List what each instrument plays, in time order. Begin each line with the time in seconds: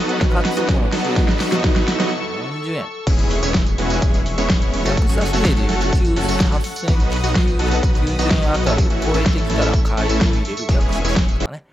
Already playing: detuned saw bass B1, grand piano F#3 B3 D#4 F#4, supersaw synth F#3 B3 D#4 F#4 A4, analog synth pad B4 F#5 D#6, riser
0.09 closed hi-hat
0.20 detuned saw bass B1, grand piano F#3 B3 D#4 F#4, supersaw synth F#3 B3 D#4 F#4 B4, kick, snare, closed hi-hat
0.45 snare, open hi-hat
0.56 detuned saw bass B1, grand piano F#3 B3 D#4 F#4, supersaw synth F#3 B3 D#4 F#4 D#5, closed hi-hat
0.69 kick, snare, closed hi-hat
0.80 grand piano F#3 B3 D#4 F#4
0.92 detuned saw bass B1, supersaw synth F#3 B3 D#4 F#4 A4, snare, open hi-hat
1.04 closed hi-hat
1.16 detuned saw bass A1, grand piano F#3 B3 D#4 F#4, supersaw synth F#3 B3 D#4 F#4 B4, analog synth pad A4 C#6 E6, kick, snare, closed hi-hat
1.28 snare
1.40 snare, open hi-hat
1.51 detuned saw bass A1, grand piano F#3 B3 D#4 F#4, supersaw synth F#3 B3 D#4 F#4 D#5, snare, closed hi-hat
1.63 detuned saw bass A1, grand piano F#3 B3 D#4 F#4, supersaw synth F#3 B3 D#4 F#4 B4, kick, snare, closed hi-hat
1.76 snare, closed hi-hat
1.88 snare, open hi-hat
1.99 detuned saw bass A1, grand piano F#3 B3 D#4 F#4, supersaw synth F#3 B3 D#4 F#4 D#5, snare, closed hi-hat
3.07 detuned saw bass E1, supersaw synth G#3 B3 C#4 E4 G#4, analog synth pad G#4 E5 C#6, kick, closed hi-hat, crash, tambourine, impact
3.19 closed hi-hat, tambourine
3.31 open hi-hat
3.43 detuned saw bass E1, supersaw synth G#3 B3 C#4 E4 C#5, closed hi-hat, tambourine
3.54 kick, snare, closed hi-hat, tambourine
3.66 closed hi-hat, tambourine
3.78 detuned saw bass E1, supersaw synth G#3 B3 C#4 E4 F#4, open hi-hat
3.90 closed hi-hat, tambourine
4.02 detuned saw bass E1, supersaw synth G#3 B3 C#4 E4, kick, closed hi-hat, tambourine
4.14 closed hi-hat, tambourine
4.26 open hi-hat
4.38 detuned saw bass E1, supersaw synth G#3 B3 C#4 E4 C#5, closed hi-hat, tambourine
4.50 kick, snare, closed hi-hat, tambourine
4.62 closed hi-hat, tambourine
4.74 open hi-hat
4.85 detuned saw bass F#1, supersaw synth F#3 A3 C#4 F#4 A4, closed hi-hat, tambourine
4.97 analog synth pad A4 F#5, kick, closed hi-hat, tambourine
5.09 detuned saw bass F#1, supersaw synth F#3 A3 C#4 F#4 G#4, closed hi-hat, tambourine
5.21 open hi-hat
5.33 detuned saw bass F#1, supersaw synth F#3 A3 C#4 F#4 A4, closed hi-hat, tambourine
5.45 kick, snare, closed hi-hat, tambourine
5.57 closed hi-hat, tambourine
5.69 detuned saw bass F#1, supersaw synth F#3 A3 C#4 F#4 A4, snare, open hi-hat
5.81 closed hi-hat, tambourine
5.93 kick, closed hi-hat, tambourine
6.05 closed hi-hat, tambourine
6.16 detuned saw bass F#1, supersaw synth F#3 A3 C#4 F#4 A4, open hi-hat
6.28 detuned saw bass F#1, supersaw synth F#3 A3 C#4 F#4 A4, closed hi-hat, tambourine
6.40 kick, snare, closed hi-hat, tambourine
6.52 closed hi-hat, tambourine
6.64 open hi-hat
6.76 closed hi-hat, tambourine
6.88 detuned saw bass B1, supersaw synth F#3 B3 D#4 F#4 B4, analog synth pad B4 D#6, kick, closed hi-hat, tambourine
7.00 closed hi-hat, tambourine
7.12 open hi-hat
7.24 detuned saw bass B1, supersaw synth F#3 B3 D#4 F#4 D#5, closed hi-hat, tambourine
7.35 kick, snare, closed hi-hat, tambourine
7.48 closed hi-hat, tambourine
7.59 detuned saw bass B1, supersaw synth F#3 B3 D#4 F#4 A4, open hi-hat
7.71 closed hi-hat, tambourine
7.83 detuned saw bass B1, supersaw synth B3 D#4 F#4 B4, kick, closed hi-hat, tambourine
7.95 closed hi-hat, tambourine
8.07 open hi-hat
8.19 detuned saw bass B1, supersaw synth F#3 B3 D#4 F#4 D#5, closed hi-hat, tambourine
8.31 kick, snare, closed hi-hat, tambourine
8.43 closed hi-hat, tambourine
8.54 open hi-hat
8.66 detuned saw bass A1, supersaw synth E3 A3 C#4 E4 A4, closed hi-hat, tambourine
8.78 analog synth pad A4 E5 C#6, kick, closed hi-hat, tambourine
8.90 detuned saw bass A1, supersaw synth E3 A3 C#4 E4 F#4, closed hi-hat, tambourine
9.02 open hi-hat
9.14 detuned saw bass A1, supersaw synth E3 A3 C#4 E4 A4, closed hi-hat, tambourine
9.26 kick, snare, closed hi-hat, tambourine
9.38 closed hi-hat, tambourine
9.50 detuned saw bass A1, supersaw synth E3 A3 C#4 E4 A4, snare, open hi-hat
9.62 closed hi-hat, tambourine
9.74 kick, closed hi-hat, tambourine
9.85 closed hi-hat, tambourine
9.97 detuned saw bass A1, supersaw synth E3 A3 C#4 E4 A4, open hi-hat
10.09 detuned saw bass A1, supersaw synth E3 A3 C#4 E4 A4, closed hi-hat, tambourine
10.21 kick, snare, closed hi-hat, tambourine
10.33 closed hi-hat, tambourine
10.45 open hi-hat
10.57 closed hi-hat, tambourine
10.69 detuned saw bass E1, supersaw synth G#3 B3 C#4 E4 G#4, analog synth pad G#4 E5, kick, closed hi-hat, tambourine
10.81 closed hi-hat, tambourine
10.93 open hi-hat
11.04 detuned saw bass E1, supersaw synth G#3 B3 C#4 E4 C#5, closed hi-hat, tambourine
11.16 kick, snare, closed hi-hat, tambourine
11.28 closed hi-hat, tambourine
11.40 detuned saw bass E1, supersaw synth G#3 B3 C#4 E4 F#4, open hi-hat